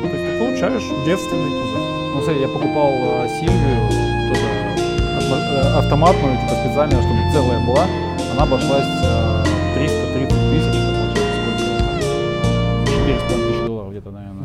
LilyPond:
<<
  \new Staff \with { instrumentName = "Violin" } { \time 4/4 \key f \minor \tempo 4 = 70 ees''8. c''2~ c''16 g''4 | aes''4. f''4. g''4 | a''4. f''4. ees''4 | f''4 f''4 d''4 d''4 | }
  \new Staff \with { instrumentName = "Felt piano" } { \time 4/4 \key f \minor f8 c'8 ees'8 c'8 ees'8 a'8 ees'8 a'8 | bes8 f'8 aes'8 f'8 aes'8 d''8 aes'8 d''8 | f8 c'8 ees'8 c'8 ees'8 c''8 ees'8 a'8 | bes8 f'8 aes'8 f'8 aes'8 bes8 aes'8 f'8 | }
  \new Staff \with { instrumentName = "Nylon-string guitar" } { \time 4/4 \key f \minor <f, f'>8 ees'8 a8 f'8 ees8 ees'8 f'8 a8 | <bes, f'>8 d'8 aes8 f'8 f8 d'8 f'8 aes8 | <f, f'>8 ees'8 a8 f'8 ees8 ees'8 f'8 a8 | <bes, f'>8 c'16 d'16 aes8 f'8 f8 d'8 f'8 aes8 | }
  \new Staff \with { instrumentName = "Analog synth pad" } { \clef bass \time 4/4 \key f \minor << { r1 | f'1~ | f'1~ | f'1 | } \\ { r1 | <d f aes bes>1 | <ees f a c'>1 | <d f aes bes>1 | } >> }
  \new Staff \with { instrumentName = "Fingered electric bass" } { \clef bass \time 4/4 \key f \minor r1 | bes,,2~ bes,,8 bes,,4. | f,,2~ f,,8 f,,4. | bes,,2~ bes,,8 bes,,4. | }
  \new DrumStaff \with { instrumentName = "Drums" } \drummode { \time 4/4 r4 r4 r4 r4 | <hh bd>8 hh8 <hh ss>8 hh16 bd16 hh8 hh8 <hh ss>8 hh8 | <hh bd>8 hh8 <hh ss>8 hh16 bd16 hh8 hh8 <hh ss>8 hh8 | <hh bd>8 hh8 <hh ss>8 hh16 bd16 hh8 hh8 <hh ss>8 hh8 | }
>>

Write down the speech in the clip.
То есть ты получаешь девственный кузов. Ну, смотри, я покупал э, Сильвию, тоже э, автоматную, типа специальная, чтобы целая была. Она обошлась э, 330 тысяч, это получается сколько там, Четыре с половиной тысячи долларов где-то, наверное.